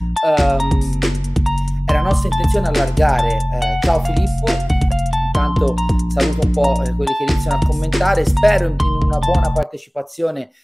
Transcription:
Already playing: A#1 A#5
0.16 A5, closed hi-hat
0.38 F#1, kick, snare, clap
0.50 closed hi-hat
0.60 A#5, closed hi-hat
0.71 F#1, kick, closed hi-hat
0.81 open hi-hat
0.93 closed hi-hat
1.03 snare, clap, closed hi-hat
1.15 closed hi-hat
1.24 closed hi-hat
1.36 F#1, kick, closed hi-hat
1.46 A#5, closed hi-hat
1.58 closed hi-hat
1.68 closed hi-hat
1.89 F1 C6, kick, closed hi-hat
2.11 F1, kick
2.22 closed hi-hat
2.32 A5, closed hi-hat
2.44 F1, kick, closed hi-hat
2.54 closed hi-hat
2.65 closed hi-hat
2.76 snare, clap, closed hi-hat
2.87 closed hi-hat
2.97 F1, kick, closed hi-hat
3.09 closed hi-hat
3.19 A5, closed hi-hat
3.30 closed hi-hat
3.40 closed hi-hat
3.62 F#5, closed hi-hat
3.83 F1, kick, snare, clap
3.95 closed hi-hat
4.05 F5, closed hi-hat
4.17 F1, kick, closed hi-hat
4.27 open hi-hat
4.38 closed hi-hat
4.48 F5, snare, clap, closed hi-hat
4.60 closed hi-hat
4.70 F1 F#5, kick, closed hi-hat
4.81 F1, kick, closed hi-hat
4.91 F5, closed hi-hat
4.99 closed hi-hat
5.06 closed hi-hat
5.13 A5, closed hi-hat
5.35 A#1 C6, kick, closed hi-hat
5.56 A#1, kick
5.68 closed hi-hat
5.78 A#5, closed hi-hat
5.89 A#1, kick, closed hi-hat
5.99 closed hi-hat
6.11 closed hi-hat
6.21 snare, clap, closed hi-hat
6.33 closed hi-hat
6.42 A#1, kick, closed hi-hat
6.54 closed hi-hat
6.64 A#5, closed hi-hat
6.76 closed hi-hat
6.86 closed hi-hat
7.07 A5, closed hi-hat
7.29 F#1, kick, snare, clap
7.40 closed hi-hat
7.51 A#5, closed hi-hat
7.62 F#1, kick, closed hi-hat
7.72 open hi-hat
7.83 closed hi-hat
7.93 snare, clap, closed hi-hat
8.05 closed hi-hat
8.15 closed hi-hat
8.27 F#1, kick, closed hi-hat
8.37 A#5, closed hi-hat
8.48 closed hi-hat
8.58 closed hi-hat
8.80 F1 C6, kick, closed hi-hat
9.02 F1, kick
9.13 closed hi-hat
9.23 A5, closed hi-hat
9.35 F1, kick, closed hi-hat
9.45 closed hi-hat
9.56 closed hi-hat

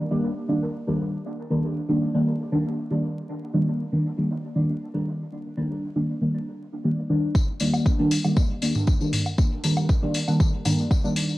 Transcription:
0.11 D#3 G3 A#3 D4
0.48 D#3 G3 A#3 D4
0.87 D#3 G3 A#3 D4
1.50 D#3 G3 A#3 D4
1.89 D#3 G3 A#3 D4
2.14 D#3 G3 A#3 D4
2.52 D#3 G3 A#3 D4
2.91 D#3 G3 A#3 D4
3.54 D#3 G3 A#3 D4
3.92 D#3 G3 A#3 D4
4.18 D#3 G3 A#3 D4
4.55 D#3 G3 A#3 D4
4.94 D#3 G3 A#3 D4
5.57 D#3 G3 A#3 D4
5.96 D#3 G3 A#3 D4
6.21 D#3 G3 A#3 D4
6.84 D#3 G3 A#3 D4
7.10 D#3 G3 A#3 D4
7.35 kick, tambourine
7.60 D#3 G3 A#3 D4, open hi-hat, tambourine
7.74 tambourine, low woodblock
7.86 kick, tambourine
7.99 D#3 G3 A#3 D4
8.11 open hi-hat, tambourine
8.24 D#3 G3 A#3 D4, tambourine, low woodblock
8.36 kick, tambourine
8.62 D#3 G3 A#3 D4, open hi-hat, tambourine
8.75 mid tom, tambourine
8.87 kick, tambourine
9.01 D#3 G3 A#3 D4, tambourine
9.13 mid tom, open hi-hat, tambourine
9.26 tambourine, low woodblock
9.38 kick, tambourine
9.64 D#3 G3 A#3 D4, open hi-hat, tambourine
9.77 tambourine, low woodblock
9.89 kick, tambourine
10.02 D#3 G3 A#3 D4
10.14 open hi-hat, tambourine
10.28 D#3 G3 A#3 D4, tambourine, low woodblock
10.40 kick, tambourine
10.65 D#3 G3 A#3 D4, mid tom, open hi-hat, tambourine, low woodblock
10.78 tambourine
10.91 kick, tambourine, low woodblock
11.04 D#3 G3 A#3 D4, tambourine
11.16 open hi-hat, tambourine
11.29 tambourine

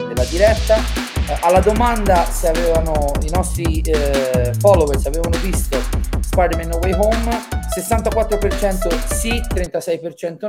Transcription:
Already playing: B2 E3 G#3 B3 G#4 B4 E5
0.17 A1, kick, closed hi-hat, crash, downlifter
0.27 closed hi-hat
0.37 closed hi-hat
0.47 A1, kick, closed hi-hat
0.57 A1, closed hi-hat
0.67 closed hi-hat
0.77 snare, clap
0.88 closed hi-hat
0.96 snare, clap, closed hi-hat
1.07 closed hi-hat
1.16 A1, kick, closed hi-hat
1.27 closed hi-hat
1.36 closed hi-hat
1.43 closed hi-hat
1.49 closed hi-hat
1.56 A1, kick, closed hi-hat
1.63 closed hi-hat
1.69 closed hi-hat
1.76 D1, kick, closed hi-hat
1.86 closed hi-hat
1.96 closed hi-hat
2.06 D1, kick, closed hi-hat
2.16 D1, snare, clap, closed hi-hat
2.26 closed hi-hat
2.35 open hi-hat
2.47 closed hi-hat
2.55 snare, clap, closed hi-hat
2.66 closed hi-hat
2.75 D1, kick, closed hi-hat
2.86 closed hi-hat
2.95 D1, kick, closed hi-hat
3.02 closed hi-hat
3.08 closed hi-hat
3.15 D1, kick, closed hi-hat
3.22 closed hi-hat
3.28 closed hi-hat
3.35 A1, kick, closed hi-hat
3.45 closed hi-hat
3.55 C#3, closed hi-hat
3.65 A1, kick, closed hi-hat
3.75 A1, closed hi-hat
3.85 closed hi-hat
3.94 snare, clap
4.05 closed hi-hat
4.14 snare, clap, closed hi-hat
4.25 closed hi-hat
4.34 A2, kick, closed hi-hat
4.45 closed hi-hat
4.54 closed hi-hat
4.61 closed hi-hat
4.67 closed hi-hat
4.74 A1, kick, closed hi-hat
4.81 closed hi-hat
4.87 closed hi-hat
4.94 E1, kick, closed hi-hat
5.04 closed hi-hat
5.14 closed hi-hat
5.24 E2, kick, closed hi-hat
5.33 E1, snare, clap, closed hi-hat
5.44 closed hi-hat
5.53 E1, kick, open hi-hat
5.64 closed hi-hat
5.73 snare, clap, closed hi-hat
5.84 closed hi-hat
5.93 E1, kick, closed hi-hat
6.04 closed hi-hat
6.13 E1, kick, closed hi-hat
6.24 closed hi-hat
6.33 E1, kick, closed hi-hat
6.53 A1 E5, kick, closed hi-hat
6.63 closed hi-hat
6.73 closed hi-hat
6.83 A1 F#5, kick, closed hi-hat
6.92 A1 E5, closed hi-hat
7.03 closed hi-hat
7.12 snare, clap
7.23 closed hi-hat
7.32 A5, snare, clap, closed hi-hat
7.43 closed hi-hat
7.52 A1 F#5, kick, closed hi-hat
7.63 closed hi-hat
7.72 E5, closed hi-hat
7.79 closed hi-hat
7.85 closed hi-hat
7.92 A1, kick, closed hi-hat
7.98 closed hi-hat
8.05 closed hi-hat
8.12 D1 D5, kick, closed hi-hat
8.22 closed hi-hat
8.31 E5, closed hi-hat
8.42 D1, kick, closed hi-hat
8.51 D1 D5, snare, clap, closed hi-hat
8.62 closed hi-hat
8.71 open hi-hat
8.82 E5, closed hi-hat
8.91 snare, clap, closed hi-hat
9.02 closed hi-hat
9.11 D1 D5, kick, closed hi-hat
9.22 closed hi-hat
9.31 D1 F#5, kick, closed hi-hat
9.38 closed hi-hat
9.44 closed hi-hat
9.51 D1, kick, closed hi-hat
9.57 closed hi-hat

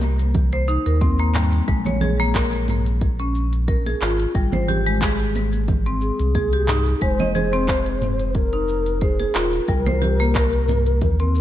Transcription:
Already playing: C2 A#4
0.01 muted conga, cabasa
0.19 closed hi-hat, high conga, cabasa
0.35 kick, closed hi-hat, low conga, cabasa
0.53 C5, closed hi-hat
0.68 D#4, cabasa
0.86 D#2 A#4, closed hi-hat, cabasa
1.01 C4, kick, closed hi-hat, high conga, cabasa
1.19 A#3, closed hi-hat
1.34 G3, clap, mid tom, cabasa
1.53 closed hi-hat, cabasa
1.68 A#1 G#3, kick, closed hi-hat, cabasa
1.85 C#5, closed hi-hat, high conga, low conga
2.01 G#4, low conga, cabasa
2.20 A#3, closed hi-hat, cabasa
2.35 A#4, kick, clap, closed hi-hat, cabasa
2.53 closed hi-hat
2.68 mid tom, muted conga, cabasa
2.86 closed hi-hat, cabasa
3.01 kick, closed hi-hat, cabasa
3.19 C#4, closed hi-hat
3.35 cabasa
3.53 closed hi-hat, cabasa
3.68 A#4, kick, closed hi-hat, cabasa
3.86 G#4, closed hi-hat, muted conga
4.02 G#1 F4, clap, cabasa
4.20 closed hi-hat, cabasa
4.35 G#1 G3, kick, closed hi-hat, cabasa
4.52 C5, closed hi-hat, muted conga, high conga, low conga
4.68 G4, low conga, cabasa
4.86 G#3, closed hi-hat, cabasa
5.02 G#4, kick, clap, closed hi-hat, cabasa
5.20 closed hi-hat
5.35 muted conga, cabasa
5.53 closed hi-hat, high conga, cabasa
5.68 kick, closed hi-hat, low conga, cabasa
5.86 C4, closed hi-hat
6.01 G#4, cabasa
6.20 C2, closed hi-hat, cabasa
6.35 G#4, kick, closed hi-hat, high conga, cabasa
6.53 G4, closed hi-hat
6.68 D#4, clap, mid tom, cabasa
6.86 closed hi-hat, cabasa
7.01 F1 G#3 C5, kick, closed hi-hat, cabasa
7.19 D#5, closed hi-hat, high conga, low conga
7.35 G#4 C5, low conga, cabasa
7.53 C4, closed hi-hat, cabasa
7.68 C5, kick, clap, closed hi-hat, cabasa
7.86 closed hi-hat
8.02 mid tom, muted conga, cabasa
8.20 closed hi-hat, cabasa
8.29 C5
8.35 A#4, kick, closed hi-hat, cabasa
8.53 D#4, closed hi-hat
8.68 cabasa
8.86 closed hi-hat, cabasa
9.01 G#4 C5, kick, closed hi-hat, cabasa
9.20 G#4, closed hi-hat, muted conga
9.35 D#1 F4 A#4, clap, cabasa
9.53 closed hi-hat, cabasa
9.68 C2 G3, kick, closed hi-hat, cabasa
9.86 C5, closed hi-hat, muted conga, high conga, low conga
10.01 G4, low conga, cabasa
10.20 A#3, closed hi-hat, cabasa
10.35 A#4, kick, clap, closed hi-hat, cabasa
10.53 closed hi-hat
10.68 mid tom, muted conga, cabasa
10.86 closed hi-hat, high conga, cabasa
11.02 D#2, kick, closed hi-hat, low conga, cabasa
11.20 C4, closed hi-hat
11.35 cabasa

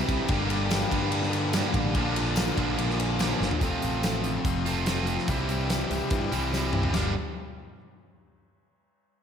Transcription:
Already playing: C3 E3 G3 C4 E4
0.08 C2 G3 C4 E4 G4, kick, ride
0.18 C4 E4 G4
0.28 G1 G2 D3 G3 A#3 D4 G4, kick, ride
0.33 D4
0.49 G3 A#3 D4 G4, ride
0.69 G2 D3 G3 A#3 D4 G4, snare, ride, tambourine
0.90 G2 G3 A#3 D4 G4, kick, ride
0.94 G2 D3
1.01 G3 A#3 D4 G4
1.12 ride
1.21 G3 A#3 D4 G4, snare
1.31 G3 A#3 D4 G4, ride
1.52 G2 D3 G3 A#3 D4 G4, snare, ride, tambourine
1.73 A1 G3 A#3 D4 G4, kick, ride
1.84 G3 A#3 D4 G4
1.95 A#1 A#2 D3 F3 A#3 D4 F4 A#4, kick, ride
2.16 F3 A#3 D4 A#4, ride
2.36 A#2 D3 F3 A#3 D4 A#4, snare, ride, tambourine
2.57 A#1 A#2 D3 F3 A#3 D4 A#4, kick, ride
2.78 A#1, ride
2.89 F3 A#3 D4 A#4, snare
3.00 F3 A#3 D4 A#4, ride
3.19 A#2 D3 F3 A#3 D4 A#4, snare, ride, tambourine
3.41 G1 F3 A#3 D4 A#4, snare
3.50 F3 A#3 D4 A#4, floor tom
3.60 F1 F2 C3 F3 A3 C4 F4 A4, kick, closed hi-hat, tambourine
3.82 A1 F3 C4 F4 A4, closed hi-hat, tambourine
3.93 tambourine
4.02 F3 C4 F4 A4, snare, closed hi-hat, tambourine
4.14 tambourine
4.23 F3 C4 F4 A4, closed hi-hat, tambourine
4.44 F1 F2 C3 F3 A3 C4 F4, kick, closed hi-hat, tambourine
4.55 C4 F4 A4
4.65 F3 A3 C4 F4 A4, closed hi-hat, tambourine
4.86 F3 A3 C4 F4 A4, snare, closed hi-hat, tambourine
5.07 F3 C4 F4 A4, closed hi-hat
5.16 C4 F4 A4, snare
5.27 C2 C3 E3 G3 C4 E4 G4, kick, closed hi-hat, tambourine
5.38 C4 E4 G4, tambourine
5.48 G3 C4 E4 G4, closed hi-hat, tambourine
5.60 tambourine
5.69 C3 G3 C4 E4 G4, snare, closed hi-hat, tambourine
5.81 tambourine
5.89 C2 G3 C4 E4 G4, closed hi-hat, tambourine
6.10 G2 C3 E3 G3 C4 E4, kick, closed hi-hat, tambourine
6.20 C4 E4 G4
6.31 C2 E3 G3 C4 E4 G4, closed hi-hat, tambourine
6.35 C3
6.52 C3 E3 G3 C4 E4 G4, snare, tambourine
6.57 C4 E4
6.72 G3 C4 E4 G4, mid tom
6.83 C4 E4 G4, floor tom
6.93 G1 G2 D3 G3 A#3 D4 G4, snare, floor tom, china, tambourine

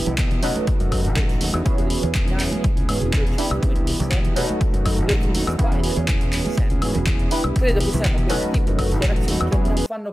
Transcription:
Already playing: D4 E4 G4 B4
0.05 C2 B3 E4 G4, closed hi-hat, low conga, shaker
0.17 B2 E3 B3 E4 G4, kick, clap, closed hi-hat
0.31 closed hi-hat, low conga, shaker
0.42 F#3 A3 C#4 D#4 F#4 A4 B4, open hi-hat, shaker
0.55 closed hi-hat, high conga, shaker
0.67 kick, closed hi-hat
0.79 F#2 A3 D#4 F#4, closed hi-hat, shaker
0.91 F#3 A3 D#4 F#4, kick, open hi-hat, high conga, high woodblock, shaker
1.04 A1 A3 D#4 F#4, closed hi-hat, shaker
1.16 F#3 A3 D#4 F#4, kick, clap, closed hi-hat
1.29 closed hi-hat
1.40 D#2 F#3 A3 D#4 F#4, open hi-hat
1.53 E2 A3 D#4 F#4, high conga, high woodblock, shaker
1.65 E3 B3 C#4 E4 F#4 G#4 B4, kick, closed hi-hat, shaker
1.78 E2, closed hi-hat, shaker
1.90 open hi-hat
2.02 E2 B3 C#4 G#4, closed hi-hat, low conga, shaker
2.14 E1 E3 B3 C#4 G#4, kick, clap, closed hi-hat
2.27 closed hi-hat, low conga, shaker
2.40 clap, open hi-hat
2.51 B3 C#4 G#4, closed hi-hat, high conga, shaker
2.64 muted fingered electric bass stroke, kick, closed hi-hat, shaker
2.76 C#2 B3 C#4 G#4, closed hi-hat, shaker
2.88 G#2 E3 B3 C#4 G#4, open hi-hat, high conga, high woodblock, shaker
3.01 E1 B3 C#4 G#4, closed hi-hat, low conga, shaker
3.13 E3 B3 C#4 G#4, kick, clap, closed hi-hat
3.27 closed hi-hat
3.37 E3 B3 D4 E4 G4 B4, open hi-hat
3.50 C2 B3 E4 G4, closed hi-hat, high conga, high woodblock, shaker
3.62 E3 B3 E4 G4, kick, closed hi-hat
3.75 C2, closed hi-hat, shaker
3.87 open hi-hat
3.99 C2 B3 E4 G4, closed hi-hat, low conga, shaker
4.11 B2 E3 B3 E4 G4, kick, clap, closed hi-hat
4.25 closed hi-hat, low conga, shaker
4.35 F#3 A3 C#4 D#4 F#4 A4 B4, open hi-hat, shaker
4.49 closed hi-hat, high conga, shaker
4.61 kick, closed hi-hat
4.72 F#2 A3 D#4 F#4, closed hi-hat, shaker
4.84 F#3 A3 D#4 F#4, kick, open hi-hat, high conga, high woodblock, shaker
4.98 A1, closed hi-hat, shaker
5.09 F#3 A3 D#4 F#4, kick, clap, closed hi-hat
5.23 closed hi-hat
5.33 D#2 F#3 A3 D#4 F#4, open hi-hat
5.46 E2 A3 D#4 F#4, closed hi-hat, high conga, high woodblock, shaker
5.58 E3 B3 C#4 E4 F#4 G#4 B4, kick, closed hi-hat, shaker
5.72 E2, closed hi-hat
5.84 open hi-hat
5.96 E2 B3 C#4 G#4, closed hi-hat, low conga, shaker
6.08 E1 E3 B3 C#4 G#4, kick, clap, closed hi-hat
6.21 closed hi-hat, low conga, shaker
6.33 clap, open hi-hat, shaker
6.45 B3 C#4 G#4, closed hi-hat, high conga, shaker
6.57 muted fingered electric bass stroke, kick, closed hi-hat, shaker
6.69 C#2 B3 C#4 G#4, closed hi-hat, shaker
6.81 G#2 E3 B3 C#4 G#4, open hi-hat, high conga, high woodblock, shaker
6.94 E1 B3 C#4 G#4, closed hi-hat, low conga, shaker
7.06 E3 B3 C#4 G#4, kick, clap, closed hi-hat
7.19 closed hi-hat
7.30 E3 B3 D4 E4 G4 B4, open hi-hat
7.43 C2 B3 E4 G4, closed hi-hat, high conga, high woodblock, shaker
7.55 E3 B3 E4 G4, kick, closed hi-hat
7.69 C2, closed hi-hat, shaker
7.80 open hi-hat
7.92 C2 B3 E4 G4, closed hi-hat, low conga, shaker
8.05 B2 E3 B3 E4 G4, kick, clap, closed hi-hat
8.17 closed hi-hat, low conga, shaker
8.29 F#3 A3 C#4 D#4 F#4 A4 B4, open hi-hat
8.43 closed hi-hat, high conga, shaker
8.54 kick, closed hi-hat, shaker
8.66 F#2 A3 D#4 F#4, closed hi-hat, shaker
8.78 F#3 A3 D#4 F#4, kick, open hi-hat, high conga, high woodblock, shaker
8.91 A1 A3 D#4 F#4, closed hi-hat, shaker
9.02 F#3 A3 D#4 F#4, kick, clap, closed hi-hat
9.16 closed hi-hat
9.27 D#2 F#3 A3 D#4 F#4, open hi-hat
9.40 E2 A3 D#4 F#4, high conga, high woodblock, shaker
9.52 E3 B3 C#4 E4 F#4 G#4 B4, kick, closed hi-hat, shaker
9.65 E2, closed hi-hat, shaker
9.77 open hi-hat

